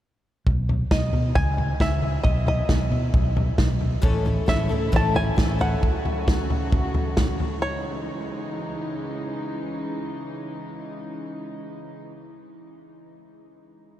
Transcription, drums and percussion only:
0.47 kick medium
0.47 floor tom medium
0.69 floor tom medium
0.91 kick medium
0.91 snare medium
0.91 floor tom medium
1.13 floor tom medium
1.36 kick medium
1.36 floor tom medium
1.58 floor tom medium
1.80 kick medium
1.80 snare loud
1.80 floor tom medium
2.02 floor tom medium
2.25 kick medium
2.25 floor tom medium
2.47 floor tom medium
2.69 kick loud
2.69 snare medium
2.69 floor tom medium
2.92 floor tom medium
3.14 kick medium
3.14 floor tom medium
3.37 floor tom medium
3.58 kick loud
3.58 snare medium
3.58 floor tom medium
3.81 floor tom medium
4.03 kick medium
4.03 floor tom medium
4.26 floor tom medium
4.48 kick medium
4.48 snare loud
4.48 floor tom medium
4.70 floor tom medium
4.93 kick loud
4.93 floor tom medium
5.15 floor tom medium
5.38 kick medium
5.38 snare loud
5.38 floor tom medium
5.61 floor tom medium
5.83 kick medium
5.83 floor tom medium
6.05 floor tom medium
6.28 kick loud
6.28 snare loud
6.28 floor tom medium
6.50 floor tom medium
6.72 kick loud
6.72 floor tom medium
6.94 floor tom medium
7.17 kick loud
7.17 snare loud
7.17 floor tom medium
7.40 floor tom medium

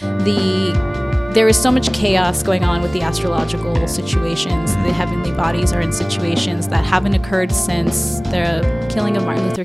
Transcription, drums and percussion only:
0.00 closed hi-hat loud
0.20 closed hi-hat medium
0.37 snare loud
0.37 closed hi-hat medium
0.57 closed hi-hat soft
0.75 kick loud
0.75 closed hi-hat medium
0.95 closed hi-hat medium
1.13 kick loud
1.13 closed hi-hat medium
1.32 closed hi-hat soft
1.50 kick medium
1.50 closed hi-hat medium
1.70 closed hi-hat medium
1.87 snare loud
1.87 closed hi-hat medium
2.07 closed hi-hat soft
2.25 closed hi-hat medium
2.44 closed hi-hat medium
2.63 kick loud
2.63 closed hi-hat medium
2.82 closed hi-hat soft
3.00 closed hi-hat medium
3.19 closed hi-hat medium
3.38 snare loud
3.38 closed hi-hat medium
3.57 closed hi-hat soft
3.75 kick loud
3.75 closed hi-hat loud
3.94 closed hi-hat medium
4.13 kick loud
4.13 closed hi-hat medium
4.32 closed hi-hat soft
4.50 kick medium
4.50 closed hi-hat medium
4.70 closed hi-hat medium
4.88 snare loud
4.88 closed hi-hat medium
5.07 closed hi-hat soft
5.24 closed hi-hat medium
5.44 closed hi-hat medium
5.62 kick loud
5.62 closed hi-hat medium
5.82 closed hi-hat soft
6.00 closed hi-hat loud
6.19 closed hi-hat medium
6.37 snare loud
6.37 closed hi-hat medium
6.57 closed hi-hat soft
6.75 kick loud
6.75 closed hi-hat loud
6.94 closed hi-hat medium
7.12 kick loud
7.12 closed hi-hat medium
7.33 closed hi-hat soft
7.50 kick medium
7.50 closed hi-hat loud
7.69 closed hi-hat medium
7.87 snare loud
7.87 closed hi-hat medium
8.07 closed hi-hat soft
8.25 closed hi-hat loud
8.45 closed hi-hat medium
8.63 kick loud
8.63 closed hi-hat medium
8.82 closed hi-hat soft
8.99 closed hi-hat medium
9.19 closed hi-hat medium
9.37 snare loud
9.37 closed hi-hat medium

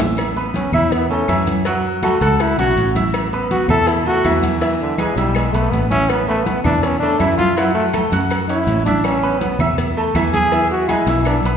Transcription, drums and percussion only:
0.00 cowbell medium
0.17 cowbell loud
0.17 high conga soft
0.17 low agogo loud
0.17 claves medium
0.17 maracas loud
0.36 high conga soft
0.36 low agogo medium
0.36 maracas soft
0.54 cowbell medium
0.54 high conga loud
0.54 low agogo medium
0.54 maracas soft
0.73 low conga medium
0.73 low agogo loud
0.73 claves medium
0.73 maracas medium
0.91 cowbell loud
0.91 high conga soft
0.91 maracas medium
1.10 high conga soft
1.10 low agogo medium
1.10 maracas soft
1.28 cowbell medium
1.28 high conga medium
1.28 low agogo loud
1.28 claves medium
1.28 maracas soft
1.47 cowbell medium
1.47 high conga medium
1.47 maracas medium
1.65 cowbell loud
1.65 high conga soft
1.65 low agogo medium
1.65 maracas medium
1.84 high conga soft
1.84 maracas soft
2.03 cowbell medium
2.03 high conga loud
2.03 low agogo loud
2.03 claves medium
2.03 maracas soft
2.21 cowbell medium
2.21 high conga soft
2.21 low agogo medium
2.21 maracas medium
2.40 cowbell loud
2.40 high conga soft
2.40 low agogo loud
2.40 claves medium
2.40 maracas medium
2.58 cowbell medium
2.58 high conga soft
2.58 maracas soft
2.77 cowbell medium
2.77 high conga soft
2.77 low agogo medium
2.77 maracas soft
2.95 cowbell medium
2.95 high conga loud
2.95 maracas medium
3.13 cowbell loud
3.13 high conga soft
3.13 low agogo loud
3.13 claves medium
3.13 maracas medium
3.32 high conga soft
3.32 low agogo medium
3.32 maracas soft
3.51 cowbell medium
3.51 high conga loud
3.51 low agogo medium
3.51 maracas soft
3.69 low conga loud
3.69 low agogo loud
3.69 claves medium
3.69 maracas medium
3.87 cowbell loud
3.87 high conga soft
3.87 maracas medium
4.06 high conga soft
4.06 low agogo medium
4.06 maracas soft
4.25 cowbell medium
4.25 high conga medium
4.25 low timbale medium
4.25 low agogo loud
4.25 claves medium
4.25 maracas soft
4.42 cowbell medium
4.42 high conga medium
4.42 maracas medium
4.61 cowbell loud
4.61 high conga soft
4.61 low agogo medium
4.61 maracas medium
4.80 high conga soft
4.80 maracas soft
4.98 cowbell medium
4.98 high conga loud
4.98 low agogo loud
4.98 claves medium
4.98 maracas soft
5.17 cowbell medium
5.17 high conga soft
5.17 low agogo medium
5.17 maracas medium
5.35 cowbell loud
5.35 high conga soft
5.35 low agogo loud
5.35 claves medium
5.35 maracas medium
5.54 cowbell medium
5.54 high conga soft
5.54 maracas soft
5.73 cowbell medium
5.73 high conga soft
5.73 low timbale medium
5.73 low agogo medium
5.73 maracas soft
5.91 cowbell medium
5.91 high conga medium
5.91 maracas medium
6.09 cowbell loud
6.09 high conga soft
6.09 low agogo loud
6.09 claves medium
6.09 maracas medium
6.27 high conga soft
6.27 low agogo medium
6.27 maracas soft
6.45 cowbell medium
6.45 high conga loud
6.45 low agogo medium
6.45 maracas soft
6.64 low conga loud
6.64 low agogo loud
6.64 claves medium
6.64 maracas medium
6.83 cowbell loud
6.83 high conga soft
6.83 maracas medium
7.02 high conga soft
7.02 low agogo medium
7.02 maracas soft
7.20 cowbell medium
7.20 high conga medium
7.20 low agogo medium
7.20 claves medium
7.20 maracas soft
7.38 cowbell medium
7.38 high conga medium
7.38 maracas medium
7.56 cowbell loud
7.56 high conga soft
7.56 low agogo medium
7.56 maracas medium
7.75 high conga soft
7.75 maracas soft
7.93 cowbell medium
7.93 high conga loud
7.93 low agogo loud
7.93 claves medium
7.93 maracas soft
8.12 cowbell medium
8.12 high conga soft
8.12 low agogo medium
8.12 maracas medium
8.30 cowbell loud
8.30 high conga soft
8.30 low agogo loud
8.30 claves medium
8.30 maracas medium
8.49 cowbell medium
8.49 high conga soft
8.49 maracas soft
8.66 cowbell medium
8.66 high conga soft
8.66 low timbale medium
8.66 low agogo medium
8.66 maracas soft
8.86 cowbell medium
8.86 high conga medium
8.86 maracas medium
9.04 cowbell loud
9.04 high conga soft
9.04 low agogo loud
9.04 claves medium
9.04 maracas loud
9.22 high conga soft
9.22 low agogo medium
9.22 maracas soft
9.40 cowbell medium
9.40 high conga loud
9.40 low agogo medium
9.40 maracas soft
9.59 low conga loud
9.59 low agogo loud
9.59 claves medium
9.59 maracas medium
9.78 cowbell loud
9.78 high conga soft
9.78 low conga medium
9.78 maracas loud
9.96 high conga soft
9.96 low agogo medium
9.96 maracas soft
10.15 cowbell medium
10.15 high conga medium
10.15 low agogo loud
10.15 claves medium
10.15 maracas soft
10.34 cowbell medium
10.34 high conga medium
10.34 maracas medium
10.52 cowbell loud
10.52 high conga soft
10.52 low agogo medium
10.52 maracas loud
10.70 high conga soft
10.70 maracas soft
10.89 cowbell medium
10.89 high conga medium
10.89 low agogo loud
10.89 claves medium
10.89 maracas soft
11.06 cowbell medium
11.06 high timbale medium
11.06 low agogo medium
11.06 maracas medium
11.25 cowbell loud
11.25 high conga soft
11.25 low agogo loud
11.25 claves medium
11.25 maracas medium
11.44 cowbell medium
11.44 maracas soft

